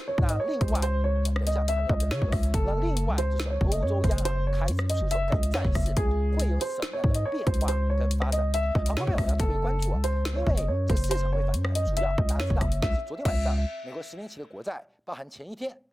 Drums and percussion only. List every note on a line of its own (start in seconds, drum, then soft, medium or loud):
0.18 kick loud
0.29 closed hi-hat loud
0.61 kick loud
0.61 closed hi-hat soft
0.68 closed hi-hat medium
0.75 closed hi-hat medium
0.82 closed hi-hat medium
1.25 closed hi-hat medium
1.36 cross-stick medium
1.47 closed hi-hat medium
1.68 closed hi-hat medium
1.89 kick medium
2.00 closed hi-hat loud
2.11 snare loud
2.22 kick medium
2.32 kick loud
2.32 cross-stick medium
2.32 open hi-hat soft
2.43 closed hi-hat medium
2.54 kick loud
2.54 closed hi-hat medium
2.97 closed hi-hat medium
3.18 closed hi-hat medium
3.40 snare loud
3.40 closed hi-hat medium
3.61 kick medium
3.72 closed hi-hat loud
4.04 kick loud
4.04 closed hi-hat soft
4.11 closed hi-hat medium
4.18 closed hi-hat medium
4.25 closed hi-hat medium
4.68 closed hi-hat medium
4.79 cross-stick medium
4.90 closed hi-hat medium
5.11 closed hi-hat medium
5.32 kick loud
5.43 closed hi-hat loud
5.54 snare loud
5.65 kick medium
5.75 kick loud
5.75 cross-stick medium
5.75 closed hi-hat medium
5.86 closed hi-hat medium
5.97 kick loud
5.97 closed hi-hat medium
6.40 closed hi-hat medium
6.61 closed hi-hat medium
6.82 snare loud
6.82 closed hi-hat medium
7.04 kick medium
7.15 closed hi-hat loud
7.47 kick loud
7.47 closed hi-hat soft
7.54 closed hi-hat medium
7.61 closed hi-hat medium
7.68 closed hi-hat medium
8.11 closed hi-hat medium
8.22 cross-stick medium
8.32 closed hi-hat medium
8.54 closed hi-hat medium
8.75 kick medium
8.86 closed hi-hat loud
8.97 snare loud
9.07 kick medium
9.18 kick loud
9.18 cross-stick loud
9.18 open hi-hat medium
9.29 closed hi-hat medium
9.40 kick loud
9.40 closed hi-hat medium
9.82 closed hi-hat medium
10.04 closed hi-hat medium
10.25 snare loud
10.25 closed hi-hat medium
10.47 kick medium
10.57 closed hi-hat loud
10.90 kick loud
10.90 closed hi-hat soft
10.97 closed hi-hat medium
11.04 closed hi-hat medium
11.11 closed hi-hat medium
11.54 closed hi-hat medium
11.65 cross-stick medium
11.75 closed hi-hat medium
11.97 closed hi-hat medium
12.18 kick medium
12.29 closed hi-hat loud
12.40 snare loud
12.50 kick medium
12.61 kick loud
12.61 cross-stick medium
12.61 closed hi-hat medium
12.72 closed hi-hat medium
12.82 kick loud
12.82 snare medium
13.25 kick loud
13.25 crash medium